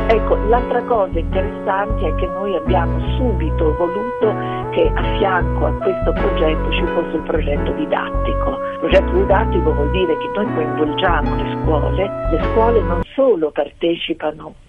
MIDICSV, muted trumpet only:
0, 0, Header, 1, 2, 480
1, 0, Start_track
1, 0, Key_signature, 3, "minor"
1, 0, Tempo, 779221
1, 1880, Time_signature, 4, 2, 24, 8
1, 8025, End_track
2, 0, Start_track
2, 0, Title_t, "Muted trumpet"
2, 0, Program_c, 0, 59
2, 0, Note_on_c, 0, 73, 98
2, 204, Note_off_c, 0, 73, 0
2, 208, Note_on_c, 0, 71, 82
2, 659, Note_off_c, 0, 71, 0
2, 934, Note_on_c, 0, 73, 74
2, 1652, Note_on_c, 0, 71, 71
2, 1661, Note_off_c, 0, 73, 0
2, 1848, Note_off_c, 0, 71, 0
2, 1852, Note_on_c, 0, 68, 58
2, 1893, Note_on_c, 0, 69, 82
2, 1902, Note_off_c, 0, 68, 0
2, 2092, Note_on_c, 0, 70, 59
2, 2101, Note_off_c, 0, 69, 0
2, 2134, Note_on_c, 0, 71, 97
2, 2143, Note_off_c, 0, 70, 0
2, 2615, Note_on_c, 0, 66, 81
2, 2624, Note_off_c, 0, 71, 0
2, 2857, Note_on_c, 0, 69, 78
2, 2866, Note_off_c, 0, 66, 0
2, 3088, Note_off_c, 0, 69, 0
2, 3094, Note_on_c, 0, 69, 82
2, 3336, Note_on_c, 0, 71, 75
2, 3345, Note_off_c, 0, 69, 0
2, 3568, Note_off_c, 0, 71, 0
2, 3578, Note_on_c, 0, 76, 96
2, 3816, Note_on_c, 0, 73, 98
2, 3825, Note_off_c, 0, 76, 0
2, 4059, Note_on_c, 0, 71, 92
2, 4068, Note_off_c, 0, 73, 0
2, 4530, Note_off_c, 0, 71, 0
2, 4779, Note_on_c, 0, 73, 84
2, 5498, Note_on_c, 0, 71, 77
2, 5507, Note_off_c, 0, 73, 0
2, 5736, Note_on_c, 0, 69, 98
2, 5745, Note_off_c, 0, 71, 0
2, 5974, Note_on_c, 0, 71, 97
2, 5984, Note_off_c, 0, 69, 0
2, 6455, Note_on_c, 0, 66, 82
2, 6464, Note_off_c, 0, 71, 0
2, 6687, Note_off_c, 0, 66, 0
2, 6699, Note_on_c, 0, 69, 76
2, 6914, Note_off_c, 0, 69, 0
2, 6937, Note_on_c, 0, 69, 75
2, 7179, Note_on_c, 0, 71, 80
2, 7188, Note_off_c, 0, 69, 0
2, 7417, Note_on_c, 0, 76, 94
2, 7426, Note_off_c, 0, 71, 0
2, 7655, Note_on_c, 0, 73, 109
2, 7665, Note_off_c, 0, 76, 0
2, 7897, Note_on_c, 0, 71, 90
2, 7906, Note_off_c, 0, 73, 0
2, 8025, Note_off_c, 0, 71, 0
2, 8025, End_track
0, 0, End_of_file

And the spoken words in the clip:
Ecco, l'altra cosa interessante è che noi abbiamo subito voluto che a fianco a questo progetto ci fosse il progetto didattico. Il progetto didattico vuol dire che noi coinvolgiamo le scuole, le scuole non solo partecipano